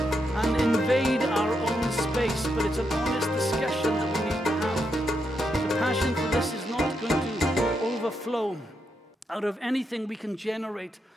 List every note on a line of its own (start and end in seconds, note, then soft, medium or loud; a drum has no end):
0.00 0.53 C2 loud
0.00 0.22 D#3 medium
0.00 0.23 D#4 loud
0.00 0.23 D#5 loud
0.11 cowbell loud
0.11 high conga soft
0.11 low agogo loud
0.11 long guiro medium
0.11 claves medium
0.11 maracas medium
0.28 0.40 G3 medium
0.28 0.41 G4 medium
0.28 0.41 A#4 medium
0.28 high conga soft
0.28 maracas soft
0.43 0.56 D#3 medium
0.43 0.58 G3 medium
0.43 0.56 D#4 medium
0.43 0.59 G4 loud
0.43 0.56 D#5 medium
0.43 cowbell medium
0.43 high conga loud
0.43 low timbale medium
0.43 low agogo loud
0.43 short guiro medium
0.43 maracas medium
0.58 1.01 G2 loud
0.58 0.84 D#3 medium
0.58 0.75 A#3 medium
0.58 0.84 D#4 loud
0.58 0.75 A#4 loud
0.58 0.85 D#5 medium
0.58 cowbell medium
0.58 high conga soft
0.58 low conga medium
0.58 low agogo loud
0.58 short guiro medium
0.58 claves medium
0.58 maracas soft
0.73 1.04 C4 medium
0.73 1.04 C5 loud
0.73 cowbell loud
0.73 high conga soft
0.73 low conga medium
0.73 low agogo medium
0.73 long guiro medium
0.73 maracas medium
0.89 1.15 G3 medium
0.89 1.15 G4 medium
0.89 1.15 A#4 medium
0.89 high conga soft
0.89 maracas soft
1.04 1.76 F2 medium
1.04 1.20 C4 medium
1.04 1.20 C5 loud
1.04 cowbell medium
1.04 high conga medium
1.04 low timbale medium
1.04 low agogo loud
1.04 short guiro medium
1.04 maracas medium
1.20 1.33 D#3 medium
1.20 1.64 F3 medium
1.20 1.33 D#4 loud
1.20 1.64 F4 medium
1.20 1.33 D#5 medium
1.20 low agogo loud
1.20 short guiro medium
1.20 claves medium
1.20 maracas soft
1.36 1.61 D#3 loud
1.36 1.62 D#4 loud
1.36 1.62 D#5 loud
1.36 cowbell loud
1.36 high conga soft
1.36 long guiro medium
1.36 maracas medium
1.51 high conga soft
1.51 low agogo medium
1.51 maracas soft
1.66 1.97 F3 medium
1.66 1.93 A3 medium
1.66 1.96 F4 medium
1.66 1.93 A4 medium
1.66 1.93 C5 medium
1.66 cowbell medium
1.66 high conga loud
1.66 low timbale medium
1.66 low agogo loud
1.66 short guiro medium
1.66 claves medium
1.66 maracas medium
1.82 2.25 C2 loud
1.82 cowbell medium
1.82 short guiro medium
1.82 maracas soft
1.97 2.11 D#3 medium
1.97 2.13 G3 medium
1.97 2.11 D#4 medium
1.97 2.13 G4 medium
1.97 2.11 D#5 medium
1.97 cowbell loud
1.97 high conga soft
1.97 low agogo loud
1.97 long guiro medium
1.97 claves medium
1.97 maracas medium
2.13 2.39 A3 medium
2.13 2.43 A3 medium
2.13 2.42 A4 medium
2.13 2.39 A4 medium
2.13 2.39 C5 medium
2.13 cowbell medium
2.13 high conga soft
2.13 maracas soft
2.28 3.00 C2 medium
2.28 cowbell medium
2.28 high conga medium
2.28 low timbale loud
2.28 low agogo medium
2.28 short guiro medium
2.28 maracas medium
2.44 2.70 D#3 medium
2.44 2.70 D#4 medium
2.44 2.70 D#5 medium
2.44 cowbell medium
2.44 short guiro medium
2.44 maracas soft
2.59 cowbell loud
2.59 high conga soft
2.59 low agogo loud
2.59 long guiro medium
2.59 claves medium
2.59 maracas medium
2.76 2.88 G3 medium
2.76 2.88 G4 medium
2.76 2.89 A#4 medium
2.76 high conga soft
2.76 maracas soft
2.91 3.03 D#3 medium
2.91 3.20 G3 medium
2.91 3.04 D#4 loud
2.91 3.20 G4 loud
2.91 3.04 D#5 medium
2.91 cowbell medium
2.91 high conga loud
2.91 low timbale medium
2.91 low agogo loud
2.91 short guiro medium
2.91 maracas medium
3.06 3.49 G2 medium
3.06 3.32 D#3 medium
3.06 3.32 D#4 medium
3.06 3.32 D#5 medium
3.06 cowbell medium
3.06 high conga soft
3.06 low conga medium
3.06 low agogo loud
3.06 short guiro medium
3.06 claves medium
3.06 maracas soft
3.21 3.52 C4 medium
3.21 3.51 C5 loud
3.21 cowbell loud
3.21 high conga soft
3.21 low agogo medium
3.21 long guiro medium
3.21 maracas medium
3.37 3.63 G3 medium
3.37 3.63 G4 medium
3.37 3.63 A#4 medium
3.37 high conga soft
3.37 maracas soft
3.52 4.25 F2 medium
3.52 3.82 C4 medium
3.52 3.81 C5 medium
3.52 cowbell medium
3.52 high conga medium
3.52 low timbale medium
3.52 low agogo medium
3.52 short guiro medium
3.52 maracas medium
3.68 3.81 D#3 medium
3.68 3.82 D#4 loud
3.68 3.82 D#5 medium
3.68 low agogo loud
3.68 short guiro medium
3.68 claves medium
3.68 maracas soft
3.83 4.09 D#3 loud
3.83 4.13 F3 medium
3.83 4.09 D#4 loud
3.83 4.13 F4 loud
3.83 4.10 D#5 loud
3.83 cowbell loud
3.83 high conga soft
3.83 long guiro medium
3.83 maracas medium
3.99 high conga soft
3.99 low agogo medium
3.99 maracas soft
4.14 4.44 F3 medium
4.14 4.40 A3 medium
4.14 4.44 F4 medium
4.14 4.40 A4 medium
4.14 4.41 C5 medium
4.14 cowbell medium
4.14 high conga medium
4.14 low timbale medium
4.14 low agogo loud
4.14 short guiro medium
4.14 claves medium
4.14 maracas medium
4.30 4.73 F2 loud
4.30 cowbell medium
4.30 short guiro medium
4.30 maracas soft
4.45 4.59 D#3 medium
4.45 4.53 G3 medium
4.45 4.59 D#4 medium
4.45 4.53 G4 medium
4.45 4.59 D#5 medium
4.45 cowbell loud
4.45 high conga soft
4.45 low agogo loud
4.45 long guiro medium
4.45 claves medium
4.45 maracas medium
4.61 4.87 A3 medium
4.61 4.91 A3 medium
4.61 4.90 A4 medium
4.61 4.87 A4 medium
4.61 4.87 C5 medium
4.61 cowbell medium
4.61 high conga soft
4.61 maracas soft
4.76 5.49 C2 medium
4.76 cowbell medium
4.76 high conga medium
4.76 low timbale medium
4.76 low agogo medium
4.76 short guiro medium
4.76 maracas medium
4.92 5.18 D#3 medium
4.92 5.18 D#4 loud
4.92 5.18 D#5 loud
4.92 cowbell medium
4.92 short guiro medium
4.92 maracas soft
5.07 cowbell loud
5.07 high conga soft
5.07 low agogo loud
5.07 long guiro medium
5.07 claves medium
5.07 maracas medium
5.23 5.36 G3 medium
5.23 5.36 G4 medium
5.23 5.37 A#4 medium
5.23 high conga soft
5.23 maracas soft
5.38 5.52 D#3 loud
5.38 5.54 G3 medium
5.38 5.52 D#4 loud
5.38 5.53 G4 loud
5.38 5.52 D#5 medium
5.38 cowbell medium
5.38 high conga loud
5.38 low timbale medium
5.38 low agogo medium
5.38 short guiro medium
5.38 maracas medium
5.53 5.97 G2 loud
5.53 5.80 D#3 medium
5.53 5.70 A#3 medium
5.53 5.81 D#4 medium
5.53 5.69 A#4 loud
5.53 5.81 D#5 loud
5.53 cowbell medium
5.53 high conga soft
5.53 low conga medium
5.53 low agogo loud
5.53 short guiro medium
5.53 claves medium
5.53 maracas soft
5.69 6.00 C4 medium
5.69 5.99 C5 loud
5.69 cowbell loud
5.69 high conga soft
5.69 low conga medium
5.69 low agogo medium
5.69 long guiro medium
5.69 maracas medium
5.86 6.12 G3 medium
5.86 6.12 G4 medium
5.86 6.12 A#4 medium
5.86 high conga soft
5.86 maracas soft
6.00 6.30 F2 medium
6.00 6.08 C4 medium
6.00 6.07 C5 medium
6.00 cowbell medium
6.00 high conga medium
6.00 low timbale medium
6.00 low agogo medium
6.00 short guiro medium
6.00 maracas medium
6.15 6.30 D#3 medium
6.15 6.31 A3 medium
6.15 6.30 D#4 medium
6.15 6.30 A4 loud
6.15 6.30 D#5 medium
6.15 high conga medium
6.15 low agogo loud
6.15 short guiro medium
6.15 claves medium
6.15 maracas soft
6.32 6.44 F2 loud
6.32 6.40 C4 medium
6.32 6.43 C4 loud
6.32 6.39 D#4 medium
6.32 6.43 D#4 loud
6.32 6.39 F4 medium
6.32 6.43 F4 loud
6.32 cowbell loud
6.32 high conga loud
6.32 high timbale medium
6.32 long guiro medium
6.32 claves loud
6.32 maracas loud
6.78 6.90 F2 medium
6.78 6.86 C4 loud
6.78 6.89 C4 loud
6.78 6.86 D#4 loud
6.78 6.89 D#4 medium
6.78 6.86 F4 loud
6.78 6.89 F4 medium
6.78 cowbell loud
6.78 high conga loud
6.78 high timbale loud
6.78 long guiro loud
6.78 claves loud
6.78 maracas medium
7.09 7.21 F2 loud
7.09 7.17 C4 loud
7.09 7.20 C4 loud
7.09 7.17 D#4 loud
7.09 7.20 D#4 loud
7.09 7.17 F4 loud
7.09 7.20 F4 loud
7.09 cowbell loud
7.09 high conga loud
7.09 high timbale loud
7.09 long guiro loud
7.09 claves loud
7.09 maracas loud
7.41 7.53 F2 loud
7.41 7.49 C4 loud
7.41 7.52 C4 loud
7.41 7.49 D#4 medium
7.41 7.52 D#4 medium
7.41 7.49 F4 loud
7.41 7.52 F4 loud
7.41 cowbell loud
7.41 high conga loud
7.41 high timbale loud
7.41 long guiro loud
7.41 claves loud
7.41 maracas loud
7.56 7.71 A#1 medium
7.56 7.71 A#3 loud
7.56 7.71 F4 loud
7.56 7.71 A4 loud
7.56 7.71 A#4 loud
7.56 7.72 A#4 medium
7.56 7.72 C5 loud
7.56 7.72 D5 loud
7.56 low bongo loud
7.56 low conga loud
7.56 low timbale loud
7.56 long guiro medium
7.56 claves loud
7.56 maracas loud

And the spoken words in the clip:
and invade our own space, but it's an honest discussion that we need to have. The passion for this is not going to overflow out of anything we can generate